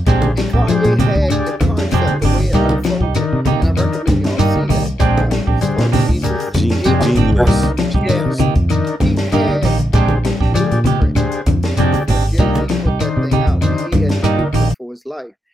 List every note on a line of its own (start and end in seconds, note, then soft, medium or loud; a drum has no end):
0.06 0.45 A#1 medium
0.06 0.26 G#3 medium
0.06 0.26 C4 medium
0.06 0.32 D4 medium
0.06 0.26 D4 medium
0.06 0.32 G4 medium
0.06 0.26 G4 medium
0.06 0.32 G#4 medium
0.06 0.32 C5 medium
0.06 kick medium
0.06 closed hi-hat medium
0.06 shekere medium
0.22 high conga medium
0.37 0.57 G3 medium
0.37 muted clean electric guitar stroke soft
0.37 snare medium
0.37 closed hi-hat soft
0.37 shekere soft
0.53 0.66 A#1 medium
0.53 0.67 C4 soft
0.53 0.68 D4 soft
0.53 0.67 G4 medium
0.53 kick medium
0.68 0.88 F3 medium
0.68 0.93 D4 medium
0.68 0.94 G4 medium
0.68 0.94 G#4 medium
0.68 0.94 C5 loud
0.68 muted clean electric guitar stroke soft
0.68 closed hi-hat medium
0.68 shekere medium
0.84 1.10 A#2 medium
0.84 muted clean electric guitar stroke soft
0.84 closed hi-hat soft
0.99 1.19 C3 medium
0.99 1.16 G#3 medium
0.99 1.16 C4 medium
0.99 1.15 G4 medium
0.99 closed hi-hat soft
0.99 high conga medium
0.99 low conga medium
0.99 shekere soft
1.16 1.41 D2 medium
1.16 muted clean electric guitar stroke soft
1.16 kick medium
1.30 1.50 D3 medium
1.30 1.56 D4 medium
1.30 1.56 G4 medium
1.30 1.56 G#4 medium
1.30 1.56 D5 medium
1.30 closed hi-hat medium
1.30 shekere medium
1.46 muted clean electric guitar stroke soft
1.46 closed hi-hat soft
1.61 1.86 F2 medium
1.61 1.81 D3 medium
1.61 muted clean electric guitar stroke soft
1.61 kick medium
1.61 closed hi-hat soft
1.61 high conga loud
1.61 shekere soft
1.77 muted clean electric guitar stroke soft
1.77 snare medium
1.77 closed hi-hat soft
1.91 2.06 F2 medium
1.91 2.12 C3 medium
1.91 2.12 G#3 medium
1.91 2.12 C4 medium
1.91 2.17 D4 medium
1.91 2.12 D4 medium
1.91 2.17 G4 medium
1.91 2.12 G4 medium
1.91 2.17 G#4 medium
1.91 2.17 C5 medium
1.91 closed hi-hat medium
1.91 shekere medium
2.07 muted fingered electric bass stroke soft
2.07 closed hi-hat soft
2.07 high conga medium
2.21 2.48 G#1 medium
2.21 2.43 D3 medium
2.21 2.40 G#3 medium
2.21 2.39 C4 medium
2.21 2.39 D4 medium
2.21 2.39 G4 medium
2.21 open hi-hat medium
2.21 low conga medium
2.21 shekere soft
2.39 muted clean electric guitar stroke soft
2.39 high conga medium
2.53 2.92 C2 medium
2.53 2.74 G3 medium
2.53 2.73 A#3 medium
2.53 2.79 D4 medium
2.53 2.79 D#4 medium
2.53 2.73 D#4 medium
2.53 2.74 G4 medium
2.53 2.79 A#4 medium
2.53 kick medium
2.53 snare soft
2.53 closed hi-hat medium
2.53 low conga medium
2.53 shekere medium
2.69 high conga medium
2.84 3.05 F3 medium
2.84 muted clean electric guitar stroke soft
2.84 snare medium
2.84 closed hi-hat soft
2.84 shekere soft
3.01 3.13 C2 medium
3.01 3.15 D#4 medium
3.01 3.15 G4 medium
3.01 kick medium
3.15 3.36 D#3 medium
3.15 3.40 D4 medium
3.15 3.40 D#4 medium
3.15 3.41 A#4 medium
3.15 closed hi-hat medium
3.15 shekere medium
3.33 3.57 C3 medium
3.33 muted clean electric guitar stroke soft
3.45 3.66 C3 medium
3.45 3.63 A#3 medium
3.45 3.63 D#4 medium
3.45 3.62 G4 medium
3.45 closed hi-hat soft
3.45 high conga medium
3.45 low conga medium
3.45 shekere soft
3.62 3.88 F2 loud
3.62 muted clean electric guitar stroke soft
3.62 kick medium
3.62 closed hi-hat soft
3.77 3.97 D#3 medium
3.77 4.02 D4 medium
3.77 4.02 D#4 medium
3.77 4.02 A#4 medium
3.77 closed hi-hat medium
3.77 shekere medium
3.93 muted clean electric guitar stroke soft
3.93 closed hi-hat soft
4.07 4.33 G2 medium
4.07 4.27 D#3 medium
4.07 muted clean electric guitar stroke soft
4.07 kick medium
4.07 snare soft
4.07 closed hi-hat soft
4.07 high conga medium
4.07 shekere soft
4.24 muted clean electric guitar stroke soft
4.24 snare medium
4.24 closed hi-hat soft
4.38 4.52 G2 medium
4.38 4.58 D3 medium
4.38 4.58 A#3 medium
4.38 4.63 D4 medium
4.38 4.64 D#4 medium
4.38 4.58 D#4 medium
4.38 4.58 G4 medium
4.38 4.64 A#4 loud
4.38 closed hi-hat medium
4.38 shekere medium
4.55 muted fingered electric bass stroke soft
4.55 high conga medium
4.69 4.95 C2 medium
4.69 4.89 D#3 medium
4.69 4.86 A#3 medium
4.69 4.85 D#4 medium
4.69 4.84 G4 medium
4.69 open hi-hat medium
4.69 low conga medium
4.69 shekere soft
4.86 muted clean electric guitar stroke medium
4.86 closed hi-hat soft
4.99 5.39 A#1 medium
4.99 5.20 G#3 medium
4.99 5.20 C4 medium
4.99 5.25 D4 medium
4.99 5.20 D4 medium
4.99 5.25 G4 medium
4.99 5.20 G4 medium
4.99 5.25 G#4 medium
4.99 5.25 C5 medium
4.99 kick medium
4.99 closed hi-hat medium
4.99 shekere medium
5.17 high conga medium
5.31 5.51 G3 medium
5.31 muted clean electric guitar stroke soft
5.31 snare medium
5.31 closed hi-hat medium
5.31 shekere soft
5.47 5.59 A#1 medium
5.47 5.61 C4 soft
5.47 5.61 D4 medium
5.47 5.61 G4 medium
5.47 kick medium
5.61 5.82 G3 medium
5.61 5.87 D4 medium
5.61 5.86 G4 medium
5.61 5.87 G#4 medium
5.61 5.87 C5 medium
5.61 muted clean electric guitar stroke soft
5.61 closed hi-hat medium
5.61 high conga medium
5.61 shekere medium
5.78 6.03 A#2 medium
5.78 muted clean electric guitar stroke soft
5.78 snare medium
5.78 closed hi-hat soft
5.92 6.13 C3 medium
5.92 6.09 G#3 medium
5.92 6.08 C4 medium
5.92 6.09 D4 medium
5.92 6.08 G4 medium
5.92 snare soft
5.92 open hi-hat medium
5.92 high conga medium
5.92 low conga medium
5.92 shekere soft
6.09 6.34 D2 medium
6.09 muted clean electric guitar stroke soft
6.09 kick medium
6.23 6.43 D3 medium
6.23 6.48 D4 medium
6.23 6.49 G4 medium
6.23 6.49 G#4 medium
6.23 6.49 A#4 medium
6.23 closed hi-hat medium
6.23 shekere medium
6.40 muted clean electric guitar stroke soft
6.40 closed hi-hat soft
6.54 6.80 F2 medium
6.54 6.75 D3 medium
6.54 muted clean electric guitar stroke soft
6.54 closed hi-hat medium
6.54 high conga medium
6.54 shekere soft
6.70 muted clean electric guitar stroke soft
6.70 snare medium
6.70 closed hi-hat soft
6.84 6.99 F2 medium
6.84 7.06 C3 medium
6.84 7.05 G#3 medium
6.84 7.05 C4 medium
6.84 7.10 D4 medium
6.84 7.10 G4 medium
6.84 7.05 G4 medium
6.84 7.10 G#4 medium
6.84 7.11 C5 medium
6.84 muted clean electric guitar stroke medium
6.84 closed hi-hat medium
6.84 shekere medium
7.01 muted fingered electric bass stroke soft
7.01 snare medium
7.01 closed hi-hat soft
7.01 high conga medium
7.15 7.42 G#1 medium
7.15 7.37 D3 medium
7.15 7.33 G#3 medium
7.15 7.32 C4 medium
7.15 7.32 D4 medium
7.15 7.32 G4 medium
7.15 closed hi-hat medium
7.15 low conga medium
7.15 shekere soft
7.31 muted clean electric guitar stroke soft
7.31 kick medium
7.31 high conga medium
7.46 7.85 C2 medium
7.46 7.68 G3 medium
7.46 7.66 A#3 medium
7.46 7.72 D4 medium
7.46 7.72 D#4 medium
7.46 7.67 G4 medium
7.46 7.72 A#4 medium
7.46 muted clean electric guitar stroke medium
7.46 kick medium
7.46 closed hi-hat medium
7.46 low conga medium
7.46 shekere medium
7.63 high conga medium
7.78 7.98 F3 medium
7.78 muted clean electric guitar stroke soft
7.78 snare medium
7.78 closed hi-hat soft
7.78 shekere soft
7.94 8.06 C2 medium
7.94 8.09 D#4 soft
7.94 8.09 G4 medium
7.94 kick medium
8.08 8.29 D#3 medium
8.08 8.33 D4 medium
8.08 8.34 D#4 medium
8.08 8.34 A#4 medium
8.08 muted clean electric guitar stroke soft
8.08 closed hi-hat medium
8.08 shekere medium
8.25 8.51 C3 medium
8.25 muted clean electric guitar stroke soft
8.39 8.59 C3 medium
8.39 8.56 A#3 medium
8.39 8.55 D#4 medium
8.39 8.55 G4 medium
8.39 closed hi-hat soft
8.39 high conga medium
8.39 low conga medium
8.39 shekere soft
8.55 8.81 F2 medium
8.55 muted clean electric guitar stroke soft
8.55 kick medium
8.55 closed hi-hat soft
8.70 8.90 D#3 medium
8.70 8.95 D4 medium
8.70 8.95 D#4 medium
8.70 8.96 A#4 medium
8.70 closed hi-hat medium
8.70 shekere medium
8.87 muted clean electric guitar stroke soft
8.87 closed hi-hat soft
9.00 9.27 G2 medium
9.00 9.21 D#3 medium
9.00 muted clean electric guitar stroke soft
9.00 kick medium
9.00 snare soft
9.00 closed hi-hat soft
9.00 high conga medium
9.00 shekere soft
9.16 muted clean electric guitar stroke soft
9.16 snare medium
9.16 closed hi-hat soft
9.32 9.46 G2 medium
9.32 9.52 D3 medium
9.32 9.52 A#3 medium
9.32 9.57 D4 medium
9.32 9.57 D#4 medium
9.32 9.52 D#4 medium
9.32 9.52 G4 medium
9.32 9.57 A#4 medium
9.32 closed hi-hat medium
9.32 shekere medium
9.48 muted fingered electric bass stroke soft
9.48 high conga medium
9.62 9.88 A#1 medium
9.62 9.82 D#3 medium
9.62 9.80 A#3 medium
9.62 9.79 D#4 medium
9.62 9.79 G4 medium
9.62 snare soft
9.62 open hi-hat medium
9.62 low conga medium
9.62 shekere soft
9.78 muted clean electric guitar stroke soft
9.78 closed hi-hat soft
9.78 high conga medium
9.93 10.32 A#1 medium
9.93 10.13 G#3 medium
9.93 10.13 C4 medium
9.93 10.18 D4 medium
9.93 10.14 D4 medium
9.93 10.18 G4 medium
9.93 10.14 G4 medium
9.93 10.19 G#4 medium
9.93 10.19 C5 medium
9.93 kick medium
9.93 closed hi-hat medium
9.93 shekere medium
10.09 high conga medium
10.25 10.44 G3 medium
10.25 muted clean electric guitar stroke soft
10.25 snare medium
10.25 closed hi-hat medium
10.25 shekere soft
10.40 10.53 A#1 medium
10.40 10.54 C4 soft
10.40 10.54 D4 medium
10.40 10.54 G4 medium
10.40 kick medium
10.40 snare soft
10.54 10.75 F3 medium
10.54 10.80 D4 medium
10.54 10.80 G4 medium
10.54 10.80 G#4 medium
10.54 10.80 D5 medium
10.54 muted clean electric guitar stroke soft
10.54 closed hi-hat medium
10.54 high conga medium
10.54 shekere medium
10.71 10.97 A#2 medium
10.71 muted clean electric guitar stroke soft
10.71 closed hi-hat soft
10.84 11.05 C3 medium
10.84 11.02 G#3 medium
10.84 11.01 G4 medium
10.84 muted clean electric guitar stroke medium
10.84 closed hi-hat medium
10.84 high conga medium
10.84 low conga medium
10.84 shekere soft
11.02 11.27 D2 loud
11.02 muted clean electric guitar stroke soft
11.02 kick medium
11.15 11.36 D3 medium
11.15 11.41 D4 medium
11.15 11.41 G4 medium
11.15 11.41 G#4 medium
11.15 11.42 C5 loud
11.15 closed hi-hat medium
11.15 low conga medium
11.15 shekere medium
11.32 muted clean electric guitar stroke soft
11.32 closed hi-hat soft
11.46 11.72 F2 medium
11.46 11.68 D3 medium
11.46 muted clean electric guitar stroke soft
11.46 kick medium
11.46 closed hi-hat medium
11.46 high conga medium
11.46 shekere soft
11.63 muted clean electric guitar stroke soft
11.63 snare medium
11.63 closed hi-hat soft
11.77 11.92 F2 medium
11.77 11.98 C3 medium
11.77 11.98 G#3 medium
11.77 11.98 C4 medium
11.77 12.02 D4 medium
11.77 11.98 D4 medium
11.77 12.03 G4 medium
11.77 11.98 G4 medium
11.77 12.03 G#4 medium
11.77 12.03 D5 medium
11.77 closed hi-hat medium
11.77 shekere medium
11.93 muted fingered electric bass stroke soft
11.93 closed hi-hat soft
11.93 high conga medium
12.08 12.34 G#1 medium
12.08 12.25 G#3 medium
12.08 12.25 C4 medium
12.08 12.25 D4 medium
12.08 12.26 G4 medium
12.08 muted clean electric guitar stroke medium
12.08 open hi-hat medium
12.08 low conga medium
12.08 shekere soft
12.26 muted clean electric guitar stroke soft
12.38 12.77 C2 loud
12.38 12.59 G3 medium
12.38 12.59 A#3 medium
12.38 12.64 D4 medium
12.38 12.64 D#4 medium
12.38 12.59 D#4 medium
12.38 12.59 G4 medium
12.38 12.64 A#4 medium
12.38 kick loud
12.38 closed hi-hat medium
12.38 low conga medium
12.38 shekere medium
12.55 high conga medium
12.69 12.90 F3 medium
12.69 muted clean electric guitar stroke soft
12.69 snare medium
12.69 closed hi-hat medium
12.69 shekere soft
12.86 12.98 C2 medium
12.86 13.01 D#4 soft
12.86 13.01 G4 medium
12.86 kick medium
13.00 13.20 D#3 medium
13.00 13.25 D4 medium
13.00 13.25 D#4 medium
13.00 13.26 C5 medium
13.00 muted clean electric guitar stroke soft
13.00 closed hi-hat medium
13.00 shekere medium
13.17 13.42 C3 medium
13.17 muted clean electric guitar stroke soft
13.31 13.51 C3 medium
13.31 13.48 D#4 medium
13.31 13.47 G4 loud
13.31 muted clean electric guitar stroke medium
13.31 closed hi-hat soft
13.31 high conga medium
13.31 low conga medium
13.31 shekere soft
13.47 13.72 F2 medium
13.47 kick medium
13.47 closed hi-hat soft
13.61 13.82 D#3 medium
13.61 13.86 D4 medium
13.61 13.87 D#4 medium
13.61 13.87 C5 medium
13.61 closed hi-hat medium
13.61 high conga medium
13.61 shekere medium
13.78 muted clean electric guitar stroke soft
13.78 closed hi-hat soft
13.92 14.18 G2 medium
13.92 14.13 D#3 medium
13.92 muted clean electric guitar stroke soft
13.92 kick medium
13.92 closed hi-hat soft
13.92 high conga medium
13.92 shekere soft
14.09 muted clean electric guitar stroke soft
14.09 snare medium
14.09 closed hi-hat soft
14.22 14.37 G2 medium
14.22 14.44 D3 medium
14.22 14.43 A#3 medium
14.22 14.48 D4 medium
14.22 14.48 D#4 medium
14.22 14.43 D#4 medium
14.22 14.43 G4 medium
14.22 14.48 A#4 medium
14.22 closed hi-hat medium
14.22 shekere medium
14.39 muted fingered electric bass stroke soft
14.39 high conga medium
14.53 14.74 A#1 medium
14.53 14.74 D#3 medium
14.53 14.71 A#3 medium
14.53 14.70 D#4 medium
14.53 14.69 G4 medium
14.53 open hi-hat medium
14.53 low conga medium
14.53 shekere soft
14.70 muted clean electric guitar stroke soft
14.70 closed hi-hat soft